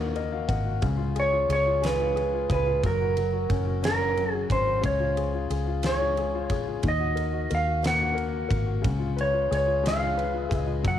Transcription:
0.00 0.45 D#2 loud
0.00 0.79 D#3 medium
0.00 0.79 A#3 medium
0.00 0.33 F#4 medium
0.00 0.16 A#4 medium
0.00 0.13 D#5 medium
0.16 0.47 A#4 medium
0.16 0.31 D#5 medium
0.16 ride soft
0.32 0.64 F#4 medium
0.32 0.48 F5 medium
0.48 0.84 G#1 medium
0.48 0.81 A#4 medium
0.48 0.80 F#5 medium
0.48 kick medium
0.48 ride medium
0.65 0.82 F#4 medium
0.82 1.46 C#2 loud
0.82 2.79 C#3 medium
0.82 kick loud
0.82 ride medium
0.97 1.31 F4 medium
1.16 1.48 G#4 medium
1.16 ride medium
1.20 1.49 C#5 loud
1.32 1.65 F4 medium
1.49 2.45 C#2 loud
1.49 2.14 G#4 medium
1.49 1.85 C#5 loud
1.49 ride medium
1.66 1.97 F4 medium
1.82 2.79 G#3 medium
1.82 snare loud
1.82 ride medium
1.86 2.51 B4 loud
1.99 2.32 F4 medium
2.16 2.48 G#4 medium
2.16 ride soft
2.34 2.65 F4 medium
2.49 2.81 C#2 loud
2.49 2.82 G#4 medium
2.49 2.82 B4 medium
2.49 kick medium
2.49 ride medium
2.66 2.83 F4 medium
2.83 3.46 F#1 loud
2.83 3.15 F#3 medium
2.83 3.81 A#4 medium
2.83 kick loud
2.83 ride medium
3.01 3.31 F#4 medium
3.17 4.15 F#3 medium
3.17 ride soft
3.33 3.65 F#4 medium
3.49 4.46 F#1 medium
3.49 3.81 C#4 medium
3.49 kick medium
3.49 ride medium
3.66 3.98 F#4 medium
3.83 4.49 C#4 medium
3.83 4.32 A#4 medium
3.83 snare loud
3.83 ride medium
3.99 4.32 F#4 medium
4.17 4.81 F#3 medium
4.17 ride soft
4.32 4.65 F#4 medium
4.32 4.47 G#4 medium
4.50 4.81 G#1 medium
4.50 4.83 C#4 medium
4.50 4.85 C5 loud
4.50 kick medium
4.50 ride medium
4.67 4.83 F#4 medium
4.81 5.46 C#2 loud
4.81 6.79 C#3 medium
4.81 kick loud
4.81 ride medium
4.86 5.47 C#5 medium
5.00 5.33 F4 medium
5.17 5.49 G#4 medium
5.17 ride soft
5.34 5.66 F4 medium
5.50 6.50 C#2 medium
5.50 6.17 G#4 medium
5.50 ride medium
5.67 6.00 F4 medium
5.83 6.81 G#3 medium
5.83 6.81 C#5 medium
5.83 snare loud
5.83 ride medium
6.01 6.33 F4 medium
6.17 6.50 G#4 medium
6.17 ride soft
6.35 6.66 F4 medium
6.50 6.82 A#1 medium
6.50 6.84 G#4 medium
6.50 kick medium
6.50 ride medium
6.67 6.84 F4 medium
6.83 7.47 D#2 loud
6.83 8.80 D#3 medium
6.83 kick loud
6.83 ride medium
6.88 7.55 D#5 medium
7.00 7.32 F#4 medium
7.16 7.49 A#4 medium
7.16 ride soft
7.33 7.66 F#4 medium
7.51 8.47 D#2 loud
7.51 8.13 A#4 medium
7.51 ride medium
7.55 7.87 F5 medium
7.67 7.99 F#4 medium
7.83 8.81 A#3 medium
7.83 8.57 F#5 loud
7.83 snare loud
7.83 ride medium
8.00 8.31 F#4 medium
8.15 8.47 A#4 medium
8.15 ride soft
8.33 8.65 F#4 medium
8.49 8.86 G#1 loud
8.49 8.82 A#4 medium
8.49 kick medium
8.49 ride medium
8.66 8.83 F#4 medium
8.82 9.47 C#2 loud
8.82 10.79 C#3 medium
8.82 kick loud
8.82 ride medium
8.99 9.32 F4 medium
9.17 10.16 B4 medium
9.17 ride soft
9.21 9.51 C#5 medium
9.34 9.65 F4 medium
9.51 10.48 C#2 medium
9.51 10.48 G#4 medium
9.51 9.87 C#5 medium
9.51 ride medium
9.67 10.01 F4 medium
9.84 10.81 G#3 medium
9.84 snare loud
9.84 ride medium
9.88 10.59 F5 loud
10.03 10.32 F4 medium
10.17 10.83 B4 medium
10.17 ride soft
10.34 10.65 F4 medium
10.49 10.83 C#2 loud
10.49 10.83 G#4 medium
10.49 kick medium
10.49 ride medium
10.59 10.87 D#5 loud
10.67 10.84 F4 medium
10.83 10.98 F#1 medium
10.83 10.98 F#3 medium
10.83 kick loud
10.83 ride medium
10.88 10.98 F#5 medium

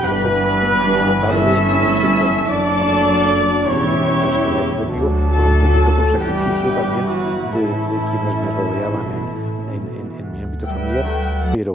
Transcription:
0.05 2.46 G1 loud
0.05 2.45 G2 loud
0.05 0.24 D3 medium
0.05 1.30 E3 loud
0.05 1.29 B3 loud
0.05 1.28 D4 medium
0.05 1.30 D4 loud
0.05 1.33 B4 loud
0.05 1.30 B4 loud
0.05 1.29 B4 loud
0.05 1.31 B4 loud
0.05 1.28 B5 loud
0.25 0.46 E3 medium
0.45 0.67 G3 medium
0.66 0.89 B3 medium
0.87 1.09 G3 loud
1.08 1.30 E3 medium
1.30 1.49 C#3 medium
1.30 2.47 E3 medium
1.30 2.48 C#4 loud
1.30 2.49 C#4 loud
1.30 2.50 E4 loud
1.30 2.47 A4 loud
1.30 2.20 E5 loud
1.30 2.22 E5 loud
1.30 2.49 E5 loud
1.30 2.48 E5 loud
1.30 2.49 E6 loud
1.50 1.71 E3 medium
1.70 1.91 G3 medium
1.90 2.10 A3 medium
2.09 2.29 G3 medium
2.29 2.49 E3 medium
2.48 3.65 F#1 loud
2.48 3.65 F#2 loud
2.48 2.67 D3 medium
2.48 3.67 F#3 loud
2.48 3.64 D4 loud
2.48 3.64 D4 medium
2.48 3.65 D4 loud
2.48 3.65 A4 loud
2.48 3.68 D5 loud
2.48 3.67 D5 loud
2.48 3.68 D5 loud
2.48 3.67 D6 loud
2.68 2.88 F#3 medium
2.87 3.07 A3 medium
3.06 3.27 F#3 medium
3.26 3.47 D3 medium
3.46 3.67 F#3 medium
3.66 4.90 E1 loud
3.66 4.90 E2 loud
3.66 3.86 C#3 medium
3.66 4.87 G3 loud
3.66 4.90 C#4 loud
3.66 4.90 E4 loud
3.66 4.72 G4 loud
3.66 4.89 C#5 loud
3.66 4.90 C#5 loud
3.66 4.89 C#6 loud
3.86 4.07 E3 medium
4.07 4.28 G3 medium
4.27 4.48 E3 medium
4.48 4.69 C#3 medium
4.68 4.89 E3 medium
4.88 6.18 D2 loud
4.88 5.09 D3 medium
4.88 6.13 F#3 loud
4.88 6.13 D4 loud
4.88 6.18 F#4 medium
4.88 6.14 A4 loud
5.10 5.31 F#3 medium
5.30 5.53 A3 medium
5.30 6.14 A3 loud
5.30 6.19 A4 loud
5.30 6.14 A4 loud
5.30 6.19 A4 loud
5.30 6.15 A4 loud
5.30 6.13 A5 loud
5.52 5.74 F#3 medium
5.72 5.95 D3 medium
5.95 6.18 F#3 medium
6.16 7.51 G1 medium
6.16 7.51 G2 medium
6.16 6.38 E3 medium
6.16 7.37 E3 medium
6.16 7.08 G3 loud
6.16 7.37 B3 medium
6.16 9.98 E4 loud
6.16 7.07 G4 loud
6.16 7.08 G4 medium
6.16 7.08 G4 loud
6.16 7.53 B4 medium
6.16 7.07 G5 loud
6.39 6.62 G3 medium
6.62 6.85 B3 medium
6.84 7.07 G3 medium
7.06 7.31 E3 medium
7.06 7.54 F#3 medium
7.06 7.53 F#4 medium
7.06 7.52 F#4 medium
7.06 7.54 F#4 medium
7.06 7.52 F#5 loud
7.31 7.54 G3 medium
7.51 10.03 A1 medium
7.51 8.81 A2 medium
7.51 7.75 C#3 medium
7.51 9.85 E3 medium
7.51 9.81 E3 medium
7.51 9.89 C#4 medium
7.51 9.76 E4 medium
7.51 9.77 E4 medium
7.51 9.81 E4 medium
7.51 9.89 A4 medium
7.51 9.81 E5 medium
7.77 8.00 E3 medium
8.00 8.22 A3 medium
8.23 8.45 C#4 medium
8.45 8.67 A3 medium
8.68 8.90 E3 medium
8.91 9.32 B2 medium
8.91 9.13 C#3 medium
9.13 9.35 E3 medium
9.36 9.82 A2 medium
9.36 9.58 A3 medium
9.60 9.82 C#4 medium
9.82 10.24 B2 medium
9.82 10.04 A3 medium
10.05 10.24 E3 medium
10.23 11.55 D2 medium
10.23 11.55 A4 medium
10.23 11.55 F#5 medium
10.64 11.39 G3 medium
10.64 11.39 B4 loud
10.64 11.39 E5 medium
10.64 11.39 G5 loud
11.03 11.17 D3 medium
11.03 11.17 F#3 medium
11.03 11.18 A3 medium
11.03 11.19 A4 medium
11.42 11.55 F#3 medium
11.42 11.55 F#4 medium
11.42 11.55 A4 loud
11.42 11.55 D5 medium
11.42 11.55 F#5 medium
11.42 11.55 F#5 loud

